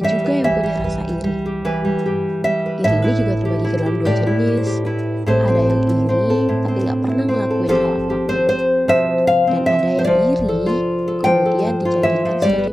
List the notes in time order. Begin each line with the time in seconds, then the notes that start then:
Already playing: E3 G4 D5
0.03 G3 E5
0.24 B4
0.44 E3 E5
0.63 G3
0.84 B4
1.24 G3
1.46 G4
1.65 E3 B4
1.85 G3
2.06 G4
2.44 G3 E5
2.66 B4
2.84 A2 E5
3.04 E4
3.45 G4
3.65 E4
3.86 G4
4.06 A2 D5
4.27 E4
4.47 G4
4.66 G4
4.86 E4
5.26 A2 C4 A4 C5
5.48 C4
5.70 A4
6.09 C4
6.30 A4
6.49 A2
6.68 C4
7.09 E4
7.29 C4
7.51 A4
7.69 F3 C4 G4 A4
8.10 G4
8.29 C4 C5
8.49 C5
8.88 F3 E5
9.27 F5
9.47 C4
9.66 E5
9.99 C5
10.05 F3 D5
10.49 A4
10.66 F4
11.08 A4
11.24 F3 G5
11.46 A4
11.67 C5
11.85 F4
12.03 E3 E5
12.25 F3
12.42 G3 D5